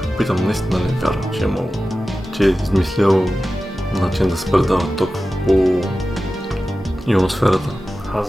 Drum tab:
HH |xxxxxxxxxxxxxxox|x-xxxxxxxxxxxxox|xxxxxxxxxxxxxxox|
CP |----------------|----x-------x---|----x-------x---|
SD |----o-------o---|----o-------oo--|----o-------o---|
BD |o-------o-------|o-------o-------|o-------o-------|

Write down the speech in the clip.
го питам наистина ли е вярно, че е имал, че е измислил начин да се предава ток по ионосферата. Аз